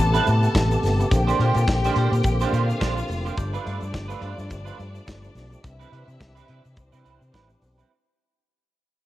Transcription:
Already playing: C3 A3 B3 G4 A4 A5
0.00 A1
0.14 G3 C4 E4 B4, closed hi-hat, shaker
0.27 A2, muted clean electric guitar stroke, closed hi-hat, shaker
0.43 muted clean electric guitar stroke, closed hi-hat, shaker
0.55 A1, muted clean electric guitar stroke, kick, snare, shaker
0.71 muted clean electric guitar stroke, closed hi-hat, shaker
0.83 G1, snare, open hi-hat, shaker
1.00 muted clean electric guitar stroke, closed hi-hat, shaker
1.10 A#1 D3 A#3 C4 G4 G5, muted clean electric guitar stroke, kick, closed hi-hat, shaker
1.27 A#3 D4 G4 C5, closed hi-hat, shaker
1.40 A#2 A#3 D4 G4 C5, closed hi-hat
1.55 A#2, muted clean electric guitar stroke, closed hi-hat, shaker
1.68 A#1, muted clean electric guitar stroke, kick, snare, shaker
1.84 A#3 D4 G4 C5, closed hi-hat, shaker
1.96 A#2 A#3 D4 G4 C5, closed hi-hat
2.12 A#2, muted clean electric guitar stroke, closed hi-hat, shaker
2.23 A#1, muted clean electric guitar stroke, kick, closed hi-hat, shaker
2.41 A#3 D4 G4 C5, closed hi-hat, shaker
2.52 A#2 A#3 D4 F4 G4 C5 F5, closed hi-hat, shaker
2.68 muted clean electric guitar stroke, closed hi-hat, shaker
2.80 A#1 A#3 D4 G4 C5, kick, snare, shaker
2.97 muted clean electric guitar stroke, closed hi-hat, shaker
3.08 F1, muted clean electric guitar stroke, open hi-hat, shaker
3.25 A#3 D4 G4 C5, closed hi-hat, shaker
3.37 G1 F3 A3 D4 G4 D5, muted clean electric guitar stroke, kick, closed hi-hat, shaker
3.53 A3 D4 F4 B4, closed hi-hat, shaker
3.65 G2 A3 D4 F4 B4, closed hi-hat
3.80 G2, muted clean electric guitar stroke, closed hi-hat, shaker
3.92 G1, muted clean electric guitar stroke, kick, snare, shaker
4.08 A3 D4 F4 B4, closed hi-hat, shaker
4.20 G2 A3 D4 F4 B4, closed hi-hat
4.36 G2, muted clean electric guitar stroke, closed hi-hat, shaker
4.48 G1, muted clean electric guitar stroke, kick, closed hi-hat, shaker
4.65 A3 D4 F4 B4, closed hi-hat, shaker
4.78 G2, muted clean electric guitar stroke, closed hi-hat, shaker
4.94 muted clean electric guitar stroke, closed hi-hat, shaker
5.06 G1, muted clean electric guitar stroke, kick, snare, shaker
5.22 muted clean electric guitar stroke, closed hi-hat, shaker
5.35 B1, snare, open hi-hat, shaker
5.50 muted clean electric guitar stroke, closed hi-hat, shaker
5.63 C2 E3 C4 E4 E5, muted clean electric guitar stroke, kick, closed hi-hat, shaker
5.79 G3 C4 E4 B4, closed hi-hat, shaker
5.92 C3 G3 C4 E4 B4, closed hi-hat
6.07 C3, muted clean electric guitar stroke, closed hi-hat, shaker
6.19 C2, muted clean electric guitar stroke, kick, snare, shaker
6.35 G3 C4 E4 B4, closed hi-hat, shaker
6.48 C3 G3 C4 E4 B4, closed hi-hat
6.64 C3, muted clean electric guitar stroke, closed hi-hat, shaker
6.76 C2 C4 C5, muted clean electric guitar stroke, kick, closed hi-hat, shaker
6.92 C3 G3 C4 E4 B4, closed hi-hat, shaker
7.04 C2 G3 C4 E4 B4, closed hi-hat, shaker
7.20 C3, muted clean electric guitar stroke, closed hi-hat, shaker
7.33 A1 G3 C4 E4 B4, kick, snare, shaker
7.49 muted clean electric guitar stroke, closed hi-hat, shaker
7.61 B1, muted clean electric guitar stroke, open hi-hat, shaker
7.78 G3 C4 E4 B4, closed hi-hat, shaker

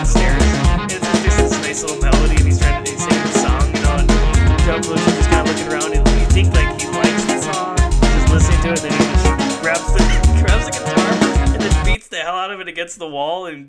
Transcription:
Already playing: D#4 A#4 C#5 F#5
0.04 D#1, shaker
0.15 F#3, snare, closed hi-hat, shaker
0.29 C#3, closed hi-hat, shaker
0.40 C#2 G#3, snare, closed hi-hat, shaker
0.53 C#3, snare, shaker
0.64 F1 F3 D#4 F4 G#4, kick, closed hi-hat, shaker
0.78 G#3
0.89 closed hi-hat, shaker
1.03 F3, snare, shaker
1.14 snare, closed hi-hat, shaker
1.27 G#3, kick
1.38 C4 D#4 F4 G#4, kick, closed hi-hat, shaker
1.51 D#4, snare, shaker
1.63 closed hi-hat, shaker
1.77 closed hi-hat
1.88 closed hi-hat, shaker
2.01 F1, shaker
2.12 snare, closed hi-hat, shaker
2.26 closed hi-hat
2.37 F2, kick, closed hi-hat, shaker
2.51 shaker
2.61 F1 F4, kick, closed hi-hat, shaker
2.86 closed hi-hat, shaker
2.99 F3, shaker
3.10 G#3, snare, closed hi-hat, shaker
3.24 snare
3.35 C4 D#4 F4 G#4, snare, closed hi-hat, shaker
3.48 D#3, kick, shaker
3.60 kick, closed hi-hat, shaker
3.74 snare
3.84 F3, kick, closed hi-hat, shaker
3.98 F1, closed hi-hat, shaker
4.09 G#3, snare, closed hi-hat, shaker
4.22 D#3
4.34 F2 A#3, kick, closed hi-hat, shaker
4.47 D#3, kick, shaker
4.58 F1 F3, kick, closed hi-hat, shaker
4.71 G#3
4.83 closed hi-hat, shaker
4.96 F3, snare, shaker
5.07 snare, closed hi-hat, shaker
5.21 G#3, kick
5.32 C4 D#4 F4 G#4, kick, closed hi-hat, shaker
5.45 D#4, snare, shaker
5.57 closed hi-hat, shaker
5.70 closed hi-hat
5.80 closed hi-hat, shaker
5.94 F1, shaker
6.06 snare, closed hi-hat, shaker
6.19 closed hi-hat
6.30 F2, kick, closed hi-hat, shaker
6.44 shaker
6.54 F1 F4, kick, closed hi-hat, shaker
6.79 closed hi-hat, shaker
6.93 F3, shaker
7.04 G#3, snare, closed hi-hat, shaker
7.18 snare
7.29 C4 D#4 F4 G#4, closed hi-hat, shaker
7.42 D#3, closed hi-hat, shaker
7.53 closed hi-hat, shaker
7.77 F4, kick, closed hi-hat, shaker
7.91 F1, closed hi-hat, shaker
8.02 A#3, snare, closed hi-hat, shaker
8.16 C4
8.27 F2 F3, kick, closed hi-hat, shaker
8.40 D#3, kick, shaker
8.51 D#1 D#3 A#4 C#5 F#5, kick, closed hi-hat, shaker
8.65 F#3
8.76 closed hi-hat, shaker
8.90 D#3, snare, shaker
9.00 snare, closed hi-hat, shaker
9.14 F#3, kick
9.25 C#4 D#4 F#4 A#4, kick, closed hi-hat, shaker
9.39 C#4, snare, shaker
9.49 closed hi-hat, shaker
9.63 closed hi-hat
9.75 closed hi-hat, shaker
9.88 D#1, shaker
9.99 snare, closed hi-hat, shaker
10.13 closed hi-hat
10.23 D#2, kick, closed hi-hat, shaker
10.37 shaker
10.48 D#1 D#4, kick, closed hi-hat, shaker
10.72 closed hi-hat, shaker
10.86 D#3, shaker
10.97 F#3, snare, closed hi-hat, shaker
11.11 snare
11.21 C#4 D#4 F#4 A#4, snare, closed hi-hat, shaker
11.35 C#3, kick, shaker
11.46 kick, closed hi-hat, shaker
11.59 snare
11.71 D#3, kick, closed hi-hat, shaker
11.84 D#1, closed hi-hat, shaker

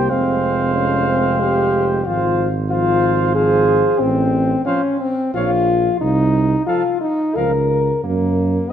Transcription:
Already playing: A#3 G4 G5
0.10 F1 G#3 C4 C5 F5
0.75 C#4
1.08 C4
1.42 G4
2.06 G#1 F3 F4 C5 F5
2.70 F3 F4 C5 F5
3.35 F3 G#4 C5 F5
4.00 A1 C4
4.65 F3 C#4 C5 F5
5.00 C4
5.34 A#1 F3 F4 C#5 F5
6.01 C2 D#4
6.66 F3 F4 A4 F5
7.01 D#4
7.36 C#2 F3 A#4 F5
8.04 F#2 A#3

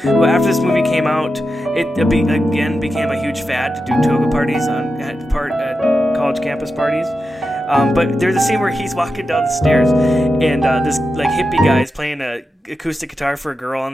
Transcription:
Already playing: D#5 F#5
0.04 C#3 G#3 E5
0.11 B3
0.15 E4
0.69 D#5
1.65 D5
1.96 F#2 E3
2.01 A3 A#3
2.07 D4
2.95 E5
3.58 F#5
3.87 B2 A#3
3.91 C#4 G#5
3.98 D#3
4.54 F#5
5.50 E5
5.79 A#3 C#5 D#5
5.85 C#4
6.79 E5
7.42 F#5
7.74 A#2 G#3 C4 C#4 G#5
8.36 G5
9.32 F5
9.61 D#2 C#3 D#5
9.68 G3 B3
10.62 G5
11.25 G#5
11.58 G#2 D#3 F#3 B3 A#5

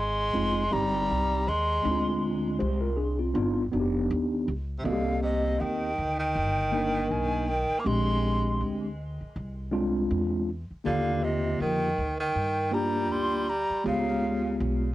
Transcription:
Already playing: G#1 G#3
0.00 C6
0.33 F1 G#3 C4 D#4 F4
0.71 G1 G3 C4 D#4 G4 A#5
1.10 C2
1.48 D#2 G#3 C6
1.83 D2 G#3 C4 D4 D#4
1.91 F4
2.59 C2 G4 C5
2.81 F4 A#4
2.97 D4 G#4
3.19 C4 F4
3.34 G1 B3 D4 D#4 F4
3.72 F1 B3 D4 D#4 F#4
3.80 G4
4.11 D#2
4.48 C#2
4.79 C3 E5
4.84 C2 D3 A#3 C4 F#4 D#5 F5
4.93 G4
5.22 C3 D#5
5.59 D#2 D#3 G5
5.98 D2
6.19 D#3 G5
6.36 G1
6.72 A#3 D4 D#4 A#4
7.10 B1 D#3 G#5
7.48 D#3 G5
7.69 muted upright bass stroke
7.79 A#3 D6
7.84 A#1 G#3 C4 D4 G4 C6
8.60 D2
9.21 muted upright bass stroke
9.36 C2
9.71 G#3 C4 D4 F4
10.11 E2
10.70 muted upright bass stroke
10.84 D#2 D3 A#3 F4 G4 F5
11.24 C3 D#5
11.60 F2 D#3 G5
11.98 D2
12.20 D#3 G5
12.35 G2
12.71 G3 A#3 D4 F4 G4 A#5
13.10 D2 G3 C6
13.48 G3 A#5
13.70 muted upright bass stroke
13.84 C#2 C#3 G#3 B3 F4 G4 F5
14.60 B1

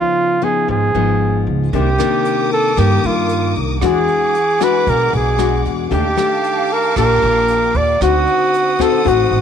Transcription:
Already playing: C#3 F3 B3 D#4 F4
0.42 F3 B3 D#4 G#4
0.68 G#1 G#2 G#4
0.95 G#1 F3 B3 D#4
1.47 C#2
1.71 C2 C3 D#3 A#3 D4 A#4 D6 D#6, kick, closed hi-hat
1.75 G4
1.98 D#3 A#3 D4, cross-stick, closed hi-hat
2.25 closed hi-hat
2.52 A4, closed hi-hat
2.76 G2 D#3 A#3 D4 G4, kick, cross-stick, closed hi-hat
3.03 G2 F4, closed hi-hat
3.29 closed hi-hat
3.56 C2, closed hi-hat
3.81 E2 E3 G#3 D4 F#4 G#4 F#5 D6, kick, cross-stick, closed hi-hat
4.08 closed hi-hat
4.35 closed hi-hat
4.60 G#3 D4 F#4 B4, cross-stick, closed hi-hat
4.86 B1 B2 A#4, kick, closed hi-hat
5.13 B1 G#4, closed hi-hat
5.38 G#3 D4 F#4, cross-stick, closed hi-hat
5.65 E2, closed hi-hat
5.90 D#2 D#3 A3 D4 G4 F5 G5 A5 D6, kick, closed hi-hat
6.17 A3 D4 G4, cross-stick, closed hi-hat
6.44 closed hi-hat
6.70 A#4, closed hi-hat
6.96 A#1 A#2 D4 G4 A#4, kick, cross-stick, closed hi-hat
7.22 A#1, closed hi-hat
7.48 closed hi-hat
7.74 D#2 D5, closed hi-hat
8.00 D2 D3 C4 D#4 F#4 C5 F#5 D#6, kick, cross-stick, closed hi-hat
8.27 closed hi-hat
8.54 closed hi-hat
8.79 C4 D#4 F#4 A4, kick, cross-stick, closed hi-hat
9.05 A1 A2 C4 D#4 F#4, kick, closed hi-hat
9.30 A1, closed hi-hat

